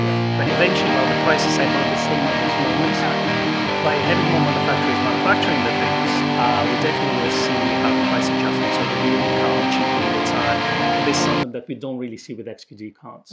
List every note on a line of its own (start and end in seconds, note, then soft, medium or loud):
0.00 0.45 A#2 medium
0.00 0.45 F3 medium
0.00 0.46 A#3 medium
0.47 0.85 D#3 medium
0.47 0.87 G3 loud
0.47 0.88 A#3 loud
0.47 0.88 D#4 loud
0.86 1.25 D#3 medium
0.86 1.09 G3 medium
0.86 1.07 A#3 medium
0.86 1.06 D#4 medium
1.07 1.27 G3 medium
1.07 1.27 A#3 medium
1.07 1.28 D#4 medium
1.26 1.65 D#3 medium
1.26 1.48 G3 medium
1.26 1.46 A#3 loud
1.26 1.44 D#4 loud
1.45 1.66 G3 medium
1.45 1.67 A#3 medium
1.45 1.68 D#4 medium
1.66 2.45 D#3 medium
1.66 2.28 G3 medium
1.66 2.26 A#3 medium
1.66 2.24 D#4 medium
2.25 2.47 G3 medium
2.25 2.48 A#3 medium
2.25 2.48 D#4 medium
2.46 2.84 D#3 medium
2.46 2.69 G3 medium
2.46 2.66 A#3 medium
2.46 2.65 D#4 loud
2.66 2.85 G3 medium
2.66 2.86 A#3 medium
2.66 2.87 D#4 medium
2.85 3.24 D#3 loud
2.85 3.26 G3 loud
2.85 3.26 A#3 loud
2.85 3.27 D#4 loud
3.26 3.63 D#3 medium
3.26 3.48 G3 medium
3.26 3.46 A#3 medium
3.26 3.44 D#4 medium
3.45 3.66 G3 medium
3.45 3.64 A#3 medium
3.45 3.63 D#4 medium
3.65 4.03 D3 loud
3.65 4.05 G3 loud
3.65 4.05 B3 loud
3.65 4.06 D4 loud
4.04 4.43 D3 medium
4.04 4.27 G3 medium
4.04 4.25 B3 medium
4.04 4.22 D4 medium
4.24 4.44 G3 medium
4.24 4.45 B3 medium
4.24 4.46 D4 medium
4.44 4.83 D3 loud
4.44 4.67 G3 loud
4.44 4.65 B3 loud
4.44 4.63 D4 loud
4.64 4.85 G3 medium
4.64 4.85 B3 medium
4.64 4.86 D4 medium
4.84 5.63 D3 medium
4.84 5.46 G3 medium
4.84 5.45 B3 loud
4.84 5.43 D4 medium
5.44 5.65 G3 medium
5.44 5.66 B3 medium
5.44 5.67 D4 medium
5.64 6.03 D3 medium
5.64 5.86 G3 loud
5.64 5.85 B3 loud
5.64 5.83 D4 loud
5.84 6.04 G3 medium
5.84 6.05 B3 medium
5.84 6.06 D4 medium
6.04 6.42 D3 loud
6.04 6.44 G3 loud
6.04 6.45 B3 loud
6.04 6.46 D4 loud
6.44 6.81 D3 medium
6.44 6.65 G3 medium
6.44 6.64 B3 medium
6.44 6.62 D4 medium
6.63 6.83 G3 medium
6.63 6.82 B3 medium
6.63 6.81 D4 medium
6.83 7.22 C3 loud
6.83 7.23 G3 loud
6.83 7.24 C4 loud
6.83 7.25 D#4 loud
7.23 7.61 C3 medium
7.23 7.45 G3 medium
7.23 7.43 C4 medium
7.23 7.41 D#4 medium
7.42 7.62 G3 medium
7.42 7.63 C4 medium
7.42 7.64 D#4 medium
7.62 8.00 C3 medium
7.62 7.84 G3 loud
7.62 7.83 C4 loud
7.62 7.81 D#4 loud
7.82 8.02 G3 medium
7.82 8.02 C4 medium
7.82 8.04 D#4 medium
8.01 8.79 C3 medium
8.01 8.63 G3 medium
8.01 8.61 C4 loud
8.01 8.60 D#4 medium
8.61 8.80 G3 medium
8.61 8.81 C4 medium
8.61 8.82 D#4 medium
8.80 9.19 C3 loud
8.80 9.02 G3 medium
8.80 9.00 C4 medium
8.80 8.99 D#4 loud
9.00 9.20 G3 medium
9.00 9.21 C4 medium
9.00 9.22 D#4 medium
9.20 9.59 C3 loud
9.20 9.60 G3 loud
9.20 9.61 C4 loud
9.20 9.62 D#4 loud
9.60 9.98 C3 medium
9.60 9.81 G3 medium
9.60 9.80 C4 medium
9.60 9.78 D#4 medium
9.79 9.99 G3 medium
9.79 9.99 C4 medium
9.79 9.98 D#4 medium
9.99 10.38 D3 loud
9.99 10.39 F3 loud
9.99 10.41 A#3 loud
9.99 10.41 F4 loud
10.39 10.77 D3 medium
10.39 10.61 F3 medium
10.39 10.60 A#3 medium
10.39 10.57 F4 medium
10.59 10.78 F3 medium
10.59 10.80 A#3 medium
10.59 10.80 F4 medium
10.79 11.17 D3 medium
10.79 11.01 F3 medium
10.79 11.00 A#3 loud
10.79 10.98 F4 loud
10.99 11.19 F3 medium
10.99 11.21 A#3 medium
10.99 11.20 F4 medium
11.18 11.43 D3 medium
11.18 11.43 F3 medium
11.18 11.43 A#3 medium
11.18 11.43 F4 medium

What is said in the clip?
Yeah. But eventually, while the prices are about the same at this moment, currently, by having more manufacturers manufacturing the things, uh, we definitely will see a price adjustment. So they will become cheaper with the time. Yeah. This is something that we don't really see with XQD cards.